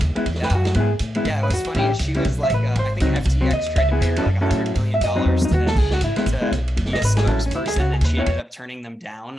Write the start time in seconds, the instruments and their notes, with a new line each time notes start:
0.01 upright bass D#2, kick, hi-hat pedal, ride
0.15 hollow-body jazz guitar G#3 B3 E4, muted upright bass stroke, ride
0.26 upright bass E2, kick, ride
0.34 snare
0.42 hollow-body jazz guitar B4, snare
0.50 upright bass F#2, kick, hi-hat pedal, ride
0.55 hollow-body jazz guitar F#4
0.65 snare, ride
0.74 upright bass G#2, hollow-body jazz guitar G#3 B3 E4, kick, ride
0.80 hollow-body jazz guitar G#4
0.99 upright bass A2, kick, hi-hat pedal, ride
1.15 hollow-body jazz guitar G#3 B3 E4, ride
1.25 upright bass G#2, kick, ride
1.43 hollow-body jazz guitar B4
1.50 upright bass E2, hollow-body jazz guitar F#4, kick, hi-hat pedal, ride
1.65 muted upright bass stroke, ride
1.75 upright bass A1, hollow-body jazz guitar G3 C#4 E4, kick, ride
1.79 hollow-body jazz guitar G4
1.99 upright bass C#2, kick, hi-hat pedal, ride
2.14 hollow-body jazz guitar G3 C#4 E4, ride
2.25 upright bass B1, kick, ride
2.43 hollow-body jazz guitar E5
2.50 upright bass A1, kick, hi-hat pedal, ride
2.54 hollow-body jazz guitar B4
2.75 upright bass G#1, hollow-body jazz guitar C5, kick, ride
3.00 upright bass C#2, hollow-body jazz guitar F#3 C4 D#4, kick, hi-hat pedal, ride
3.10 upright bass C2
3.16 upright bass G#1, ride
3.25 upright bass C2, kick, ride
3.41 hollow-body jazz guitar F#3 C4
3.50 upright bass D#2, hollow-body jazz guitar D#5, kick, hi-hat pedal, ride
3.66 ride
3.76 upright bass C#2, hollow-body jazz guitar E5, kick, ride
3.91 hollow-body jazz guitar B3 E4 G#4
4.01 upright bass E2, kick, hi-hat pedal, ride
4.16 hollow-body jazz guitar F#3 C#4 E4 A4, ride
4.26 upright bass F#2, kick
4.41 hollow-body jazz guitar F#3 C#4 E4 A4
4.51 upright bass A2, kick, hi-hat pedal, ride
4.66 ride
4.75 upright bass G#2, kick, ride
4.94 hollow-body jazz guitar E5
5.01 upright bass F#2, hollow-body jazz guitar D#5, kick, hi-hat pedal, ride
5.15 hollow-body jazz guitar F#3 C4 D#4 C#5
5.25 upright bass E2, hollow-body jazz guitar C5
5.42 hollow-body jazz guitar D#4, high tom
5.51 upright bass D#2, hollow-body jazz guitar F#4, hi-hat pedal, mid tom
5.67 hollow-body jazz guitar A4, snare
5.75 upright bass C#2, hollow-body jazz guitar G#4, kick, crash
5.91 hollow-body jazz guitar F#4, snare
6.01 upright bass G#1, hollow-body jazz guitar E4, kick, hi-hat pedal, ride
6.16 hollow-body jazz guitar G#3 B3 E4, muted upright bass stroke, snare, ride
6.26 upright bass A1, kick, ride
6.41 hollow-body jazz guitar G#3 B3 E4, muted upright bass stroke
6.52 upright bass B1, kick, hi-hat pedal, ride
6.68 ride
6.77 upright bass F#1, kick, ride
6.85 snare
6.93 hollow-body jazz guitar D#5, snare
7.02 upright bass G#1, hollow-body jazz guitar B4, kick, hi-hat pedal, ride
7.17 hollow-body jazz guitar G#4, snare, ride
7.26 upright bass A1, hollow-body jazz guitar F#3 C#4 E4 A4, kick, ride
7.46 hollow-body jazz guitar C#4
7.51 upright bass D2, kick, hi-hat pedal, ride
7.56 hollow-body jazz guitar E4
7.66 hollow-body jazz guitar G#4, snare, ride
7.76 upright bass C#2, hollow-body jazz guitar F#4, kick, ride
7.93 hollow-body jazz guitar G#4
8.01 upright bass D#2, hollow-body jazz guitar B4, kick, hi-hat pedal, ride
8.17 hollow-body jazz guitar B3 E4 C#5
8.26 upright bass E2, kick, ride